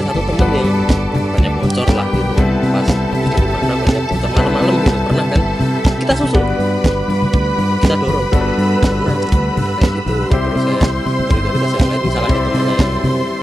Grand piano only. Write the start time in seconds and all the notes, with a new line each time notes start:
Already playing: G3 B3 D4 F#4 B4 E5
0.39 G3 B3 D4 F#4 B4
1.88 G3 B3 D4 G4 A#4
1.95 B4
2.37 G3 B3 C4 E4 B4
4.36 G3 B3 C4 E4 B4
6.34 G3 B3 D4 F#4 B4
8.32 G3 B3 D4 F#4 A4
8.41 B4
10.30 G3 C4 E4 G4 C5
12.27 G3 C4 E4 G4 C5